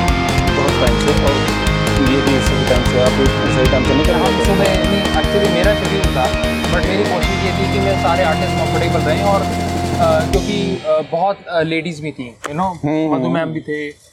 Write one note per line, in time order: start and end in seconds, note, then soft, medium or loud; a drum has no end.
0.00 0.51 F5 loud
0.08 0.23 F1 medium
0.08 0.26 F2 medium
0.08 0.27 C3 medium
0.08 0.27 F3 loud
0.08 kick loud
0.08 crash medium
0.27 0.43 F1 medium
0.27 0.45 F2 medium
0.27 0.46 C3 medium
0.27 0.46 F3 loud
0.27 snare loud
0.38 kick medium
0.47 0.62 F1 loud
0.47 0.65 F2 loud
0.47 0.66 C3 loud
0.47 0.67 F3 loud
0.47 0.67 C5 loud
0.47 kick medium
0.47 crash medium
0.66 0.82 F1 medium
0.66 0.86 F2 loud
0.66 0.86 C3 loud
0.66 0.86 F3 loud
0.66 1.26 A#4 medium
0.66 snare loud
0.86 1.02 G#1 medium
0.86 1.06 G#2 loud
0.86 1.06 D#3 loud
0.86 1.07 G#3 loud
0.86 kick loud
0.86 crash medium
1.07 1.22 G#1 medium
1.07 1.25 G#2 medium
1.07 1.25 D#3 medium
1.07 1.26 G#3 loud
1.07 snare loud
1.17 kick medium
1.26 1.41 G#1 medium
1.26 1.45 G#2 medium
1.26 1.45 D#3 medium
1.26 1.47 G#3 loud
1.26 1.46 A#4 medium
1.26 kick loud
1.26 crash medium
1.46 1.62 G#1 medium
1.46 1.64 G#2 loud
1.46 1.65 D#3 loud
1.46 1.66 G#3 loud
1.46 3.61 C5 medium
1.46 snare loud
1.66 1.81 G#1 medium
1.66 1.85 G#2 loud
1.66 1.85 D#3 loud
1.66 1.86 G#3 loud
1.66 kick loud
1.66 crash medium
1.86 2.01 G#1 medium
1.86 2.05 G#2 medium
1.86 2.06 D#3 loud
1.86 2.06 G#3 loud
1.86 snare loud
1.97 kick medium
2.06 2.21 G#1 loud
2.06 2.25 G#2 loud
2.06 2.26 D#3 loud
2.06 2.27 G#3 loud
2.06 kick medium
2.06 crash medium
2.26 2.40 G#1 medium
2.26 2.44 G#2 medium
2.26 2.45 D#3 medium
2.26 2.45 G#3 loud
2.26 snare loud
2.46 2.60 G#1 loud
2.46 2.65 G#2 medium
2.46 2.66 D#3 loud
2.46 2.66 G#3 loud
2.46 kick loud
2.46 crash medium
2.66 2.80 G#1 medium
2.66 2.86 G#2 medium
2.66 2.86 D#3 loud
2.66 2.87 G#3 loud
2.66 snare loud
2.76 kick loud
2.85 3.00 G#1 medium
2.85 3.05 G#2 medium
2.85 3.06 D#3 medium
2.85 3.06 G#3 medium
2.85 kick loud
2.85 crash medium
3.06 3.20 G#1 loud
3.06 3.24 G#2 loud
3.06 3.25 D#3 loud
3.06 3.25 G#3 loud
3.06 snare loud
3.25 3.40 G#1 medium
3.25 3.44 G#2 medium
3.25 3.44 D#3 medium
3.25 3.44 G#3 medium
3.25 kick loud
3.25 snare medium
3.45 3.60 G#1 medium
3.45 3.64 G#2 medium
3.45 3.64 D#3 medium
3.45 3.64 G#3 medium
3.45 high tom medium
3.65 3.80 G#1 loud
3.65 3.84 G#2 loud
3.65 3.84 D#3 loud
3.65 3.85 G#3 loud
3.65 3.85 C5 loud
3.65 kick loud
3.65 mid tom loud
3.85 4.00 G#1 medium
3.85 4.04 G#2 medium
3.85 4.04 D#3 medium
3.85 4.04 G#3 loud
3.85 4.25 A#4 loud
3.85 floor tom loud
4.04 4.18 D#2 medium
4.04 4.24 D#3 loud
4.04 4.25 A#3 loud
4.04 4.25 D#4 loud
4.04 kick loud
4.04 open hi-hat medium
4.25 4.39 D#2 medium
4.25 4.44 D#3 medium
4.25 4.44 A#3 medium
4.25 4.44 D#4 medium
4.25 4.66 A#4 medium
4.25 snare loud
4.44 4.72 D#2 medium
4.44 4.63 D#3 medium
4.44 4.63 A#3 loud
4.44 4.64 D#4 loud
4.44 kick loud
4.44 open hi-hat medium
4.63 4.82 D#3 medium
4.63 4.83 A#3 medium
4.63 4.83 D#4 loud
4.63 6.80 D#5 loud
4.63 snare loud
4.75 kick loud
4.83 4.98 D#2 medium
4.83 5.03 D#3 medium
4.83 5.03 A#3 medium
4.83 5.04 D#4 medium
4.83 kick loud
4.83 open hi-hat medium
5.04 5.18 D#2 medium
5.04 5.22 D#3 medium
5.04 5.22 A#3 loud
5.04 5.23 D#4 loud
5.04 snare loud
5.14 kick medium
5.23 5.52 D#2 medium
5.23 5.43 D#3 loud
5.23 5.43 A#3 medium
5.23 5.43 D#4 loud
5.23 kick medium
5.23 open hi-hat medium
5.44 5.62 D#3 medium
5.44 5.63 A#3 loud
5.44 5.63 D#4 medium
5.44 snare loud
5.64 5.78 D#2 medium
5.64 5.82 D#3 medium
5.64 5.83 A#3 medium
5.64 5.83 D#4 loud
5.64 kick loud
5.64 open hi-hat medium
5.83 5.97 D#2 medium
5.83 6.02 D#3 medium
5.83 6.02 A#3 medium
5.83 6.03 D#4 medium
5.83 snare loud
6.03 6.31 D#2 medium
6.03 6.22 D#3 medium
6.03 6.23 A#3 loud
6.03 6.23 D#4 loud
6.03 kick loud
6.03 open hi-hat medium
6.23 6.42 D#3 medium
6.23 6.43 A#3 medium
6.23 6.43 D#4 medium
6.23 snare loud
6.34 kick medium
6.44 6.58 D#2 medium
6.44 6.62 D#3 medium
6.44 6.63 A#3 medium
6.44 6.63 D#4 medium
6.44 kick loud
6.44 open hi-hat medium
6.63 6.77 D#2 medium
6.63 6.83 D#3 medium
6.63 6.83 A#3 medium
6.63 6.84 D#4 loud
6.63 snare loud
6.73 kick medium
6.83 7.11 G2 medium
6.83 7.02 D#3 medium
6.83 7.03 A#3 medium
6.83 7.03 D#4 medium
6.83 kick medium
6.83 snare medium
7.04 7.22 D#3 medium
7.04 7.23 A#3 medium
7.04 7.23 D#4 medium
7.04 snare medium
7.22 10.37 F1 medium
7.22 10.72 F2 medium
7.22 10.74 C3 loud
7.22 10.37 F5 medium
7.22 kick loud
7.22 crash medium
7.26 10.76 F3 loud
7.45 snare soft
7.54 snare soft
7.62 snare soft
7.71 snare medium
7.80 snare soft
7.88 snare medium
7.97 snare medium
8.06 snare medium
8.14 snare medium
8.23 snare medium
8.31 snare medium
8.40 snare medium
8.47 snare medium
8.56 snare medium
8.65 snare medium
8.73 snare medium
8.81 snare medium
8.90 snare medium
8.99 snare medium
9.07 snare medium
9.16 snare medium
9.24 snare medium
9.32 snare medium
9.41 snare medium
9.51 snare medium
9.59 snare medium
9.67 snare medium
9.75 snare medium
9.84 snare medium
9.93 snare medium
10.02 snare medium
10.10 snare medium
10.19 snare medium
10.33 kick loud
10.33 crash medium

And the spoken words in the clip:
बहुत टाइम से और ये भी सही टाइम से आप भी सही टाइम से निकल गए थे। सुबह हाँ। नहीं एक्चुअली मेरा शेड्यूल था बट मेरी कोशिश ये थी कि मेरे सारे आर्टिस्ट कंफर्टेबल रहें और आ, क्योंकि आ, बहुत लेडीज़ भी थी you know hmm. Madhu ma'am भी थे